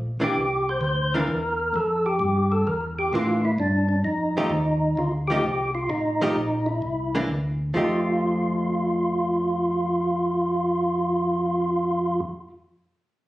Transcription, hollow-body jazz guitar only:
0.20 0.34 E3 medium
0.20 0.35 A#3 medium
0.20 0.35 D4 medium
1.15 1.28 E3 medium
1.15 1.28 A#3 medium
1.15 1.28 D4 medium
3.14 3.41 E3 soft
3.14 3.41 A#3 medium
3.14 3.41 D4 medium
4.37 4.51 F3 medium
4.37 4.51 A3 medium
4.37 4.51 D#4 medium
4.37 4.51 G4 medium
5.30 5.43 F3 medium
5.30 5.44 A3 medium
5.30 5.44 D#4 medium
5.30 5.44 G4 medium
6.21 6.35 F3 medium
6.21 6.35 A3 medium
6.21 6.36 D#4 medium
6.21 6.36 G4 medium
7.15 7.28 E3 medium
7.15 7.28 A#3 medium
7.15 7.28 D4 medium
7.74 12.47 F3 medium
7.74 12.49 A3 medium
7.74 12.50 D#4 medium
7.74 12.50 G4 medium

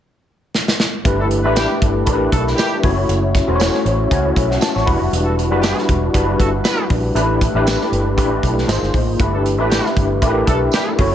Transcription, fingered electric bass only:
1.05 1.45 G1 loud
1.45 1.65 A1 medium
1.82 2.07 G1 medium
2.07 2.27 A1 medium
2.32 2.52 B1 medium
2.83 3.04 F#1 medium
3.09 3.40 F#1 loud
3.48 3.68 E1 medium
3.85 4.05 A1 medium
4.11 4.31 C#2 medium
4.36 4.56 B1 medium
4.76 4.85 A1 medium
4.87 4.98 E1 loud
5.01 5.10 F1 medium
5.12 5.51 E1 loud
5.51 5.72 F#1 medium
5.89 6.09 E1 medium
6.14 6.35 F#1 medium
6.39 6.60 G1 medium
6.90 7.10 A#1 medium
7.15 7.47 A1 loud
7.54 7.75 A1 medium
7.92 8.17 G1 medium
8.17 8.38 A1 medium
8.43 8.64 B1 medium
8.68 8.79 G#1 loud
8.82 8.92 G1 medium
8.94 9.08 A1 medium
9.08 9.17 G#1 medium
9.20 9.58 G1 loud
9.58 9.79 A1 medium
9.97 10.22 G1 medium
10.22 10.42 A1 medium
10.47 10.68 B1 medium
10.99 11.14 F#1 medium

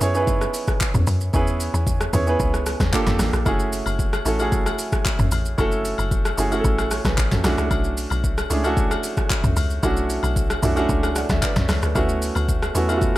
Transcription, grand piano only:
0.00 0.14 B3 loud
0.00 0.15 C#4 medium
0.00 0.02 E4 medium
0.00 0.12 E4 medium
0.00 0.02 G#4 medium
0.00 0.13 G#4 medium
0.00 0.17 B4 loud
0.00 0.13 C#5 loud
0.14 0.99 B3 medium
0.14 1.00 C#4 medium
0.14 0.21 D#4 medium
0.14 1.00 G#4 medium
0.14 1.01 B4 loud
0.22 1.03 E4 medium
1.33 1.98 B3 loud
1.33 1.98 C#4 medium
1.33 1.98 E4 medium
1.33 1.99 G#4 medium
1.33 1.99 B4 loud
2.13 2.24 B3 medium
2.13 2.24 C#4 medium
2.13 2.25 E4 medium
2.13 2.25 G#4 medium
2.13 2.25 C#5 loud
2.27 2.93 B3 medium
2.27 2.93 C#4 medium
2.27 2.93 E4 medium
2.27 2.94 G#4 medium
2.27 2.94 B4 loud
2.92 3.36 A#3 loud
2.92 3.36 D4 medium
2.92 3.36 F4 medium
2.92 3.37 G4 medium
2.92 3.37 A4 loud
3.45 4.10 A3 loud
3.45 4.10 C#4 medium
3.45 4.11 E4 medium
3.45 4.11 F#4 medium
3.45 4.11 G#4 loud
4.25 4.36 A3 medium
4.25 4.37 C#4 medium
4.25 4.37 E4 medium
4.25 4.37 F#4 medium
4.25 4.38 A4 loud
4.39 5.24 A3 medium
4.39 5.24 C#4 medium
4.39 5.25 E4 medium
4.39 5.25 F#4 medium
4.39 5.25 G#4 loud
5.58 6.22 A3 loud
5.58 6.23 C#4 medium
5.58 6.23 E4 medium
5.58 6.23 F#4 medium
5.58 6.24 A4 loud
6.37 6.49 A3 medium
6.37 6.49 C#4 medium
6.37 6.49 E4 medium
6.37 6.50 F#4 medium
6.37 6.50 G#4 loud
6.51 7.36 A3 medium
6.51 7.37 C#4 medium
6.51 7.37 E4 medium
6.51 6.92 F#4 medium
6.51 6.59 G#4 medium
6.60 6.91 A4 loud
6.92 7.05 A4 medium
6.92 7.05 C#5 medium
7.06 7.31 G#4 medium
7.06 7.30 B4 medium
7.32 7.45 F#4 medium
7.32 7.57 A4 medium
7.44 8.29 A3 medium
7.44 8.29 C#4 medium
7.44 8.30 D4 medium
7.44 8.30 E4 medium
7.44 8.30 F#4 loud
8.50 8.61 A3 medium
8.50 8.62 C#4 medium
8.50 8.62 D4 medium
8.50 8.62 E4 medium
8.50 8.63 G#4 loud
8.64 9.49 A3 loud
8.64 9.49 C#4 medium
8.64 9.49 D4 medium
8.64 9.50 E4 medium
8.64 9.50 F#4 loud
9.83 10.47 A3 loud
9.83 10.47 C#4 medium
9.83 10.48 D4 medium
9.83 10.48 E4 medium
9.83 10.48 F#4 loud
10.62 10.74 A3 medium
10.62 10.74 C#4 medium
10.62 10.74 D4 medium
10.62 10.75 E4 medium
10.62 10.75 F#4 loud
10.76 11.61 A3 loud
10.76 11.61 C#4 medium
10.76 11.62 D4 medium
10.76 11.62 E4 medium
10.76 11.62 F#4 loud
11.17 11.30 D5 medium
11.17 11.29 F#5 medium
11.31 11.43 C#5 medium
11.31 11.42 E5 medium
11.43 11.56 B4 medium
11.43 11.56 D5 medium
11.57 11.68 C#5 medium
11.57 11.69 E5 medium
11.70 11.83 A4 medium
11.70 11.82 C#5 medium
11.83 12.09 B4 medium
11.83 12.08 D5 medium
11.95 12.59 A3 medium
11.95 12.60 B3 medium
11.95 12.60 C#4 medium
11.95 12.60 E4 medium
11.95 12.61 F#4 loud
12.75 12.86 A3 medium
12.75 12.86 B3 medium
12.75 12.87 C#4 medium
12.75 12.87 E4 medium
12.75 12.87 F#4 loud
12.88 13.18 A3 loud
12.88 13.18 B3 medium
12.88 13.18 C#4 medium
12.88 13.18 E4 medium
12.88 12.96 F4 medium
12.97 13.18 F#4 loud

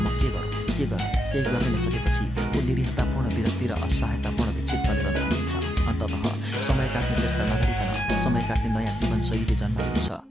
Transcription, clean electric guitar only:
0.05 0.19 G#2 medium
0.05 0.19 D#3 medium
0.20 0.48 G#2 medium
0.20 0.49 D#3 medium
0.51 0.65 G#2 medium
0.51 0.66 D#3 medium
0.67 0.95 G#2 medium
0.67 0.95 F3 loud
0.97 1.11 G#2 medium
0.97 1.12 D#3 medium
1.13 1.41 G#2 medium
1.13 1.41 D#3 medium
1.43 1.58 G#2 medium
1.43 1.58 D#3 medium
1.60 1.87 G#2 medium
1.60 1.88 F3 loud
1.91 2.05 G#2 medium
2.06 2.34 G#2 medium
2.06 2.34 D#3 medium
2.36 2.51 G#2 medium
2.36 2.51 D#3 medium
2.52 2.80 G#2 medium
2.52 2.80 F3 medium
2.83 2.97 G#2 medium
2.83 2.97 D#3 medium
2.98 3.26 C#3 medium
2.98 3.26 G#3 medium
3.29 3.43 C#3 medium
3.29 3.43 G#3 medium
3.45 3.73 C#3 medium
3.45 3.73 A#3 medium
3.76 3.90 C#3 medium
3.76 3.90 G#3 medium
3.91 4.19 C#3 medium
3.91 4.20 G#3 loud
4.22 4.36 C#3 medium
4.22 4.37 G#3 medium
4.37 4.65 C#3 medium
4.37 4.66 A#3 loud
4.68 4.82 C#3 medium
4.68 4.83 G#3 medium
4.84 5.12 C#3 medium
4.84 5.12 G#3 medium
5.14 5.29 C#3 medium
5.14 5.29 G#3 medium
5.30 5.58 C#3 medium
5.30 5.58 A#3 loud
5.61 5.75 C#3 medium
5.61 5.75 G#3 medium
5.76 6.04 C#3 medium
5.76 6.04 G#3 medium
6.08 6.22 C#3 medium
6.08 6.22 G#3 medium
6.23 6.51 C#3 medium
6.23 6.51 A#3 loud
6.54 6.68 C#3 medium
6.54 6.68 G#3 medium
6.70 6.97 G#2 medium
6.70 6.98 D#3 medium
7.00 7.14 G#2 medium
7.00 7.15 D#3 medium
7.16 7.44 G#2 medium
7.16 7.44 F3 loud
7.46 7.61 G#2 medium
7.46 7.61 D#3 medium
7.62 7.90 G#2 medium
7.62 7.90 D#3 medium
7.93 8.07 G#2 medium
7.93 8.07 D#3 medium
8.08 8.36 G#2 medium
8.08 8.37 F3 medium
8.40 8.54 G#2 medium
8.40 8.54 D#3 medium
8.55 8.83 G#2 medium
8.55 8.83 D#3 medium
8.86 9.00 G#2 medium
8.86 9.01 D#3 medium
9.02 9.29 G#2 medium
9.02 9.29 F3 loud
9.32 9.46 G#2 medium
9.32 9.46 D#3 medium
9.48 9.76 G#2 medium
9.48 9.76 D#3 medium
9.78 9.93 G#2 medium
9.78 9.93 D#3 medium
9.94 10.08 G#2 medium
9.94 10.08 F3 medium

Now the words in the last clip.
म के गरौं? के गरौं? केही गर्ने नसकेपछि ऊ निरीहतापूर्ण विरक्ति र असहायतापूर्ण विक्षिप्तले रन्थनिन्छ। अन्तत समय काट्ने चेष्टा नगरिकन समय काट्ने नयाँ जीवनशैलीले जन्म लिन्छ।